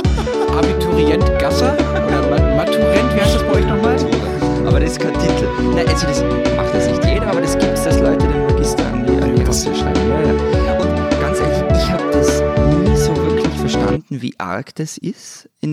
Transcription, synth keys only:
X:1
M:4/4
L:1/16
Q:1/4=103
K:Dlyd
V:1 name="Synth keys"
z2 [DFA] [DFA]2 z [DFA] [DFA]2 z [DFA]2 z2 [DFA] [DFB]- | [DFB] z [DFA] [DFA]2 z [DFA] [DFA]2 z [DFA]2 z2 [DFB]2- | [DFB] z [DFB] [DFd]2 z [DFB] [DFB]2 z [DFB]2 z2 [DFB] [DFB] | z2 [CFA] [CFA]2 z [CFA] [CFA]2 z [CFA]2 z2 [CFA] [CFA] |
z2 [DFA] [DFA]2 z [DFA] [DFB]2 z [DFA]2 z2 [DFA] [DFA]- | [DFA] z [DFB] [DFA]2 z [DFA] [DFA]2 z [DFA]2 z2 [DFB]2 |]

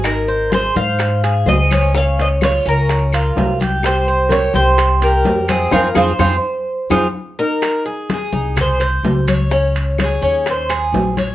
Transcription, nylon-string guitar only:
X:1
M:4/4
L:1/8
Q:1/4=127
K:Ab
V:1 name="Nylon-string guitar"
E2 A c3 c2 | d c A F4 z | G2 B G2 G2 F | F A4 z2 E- |
E z6 z | z8 |]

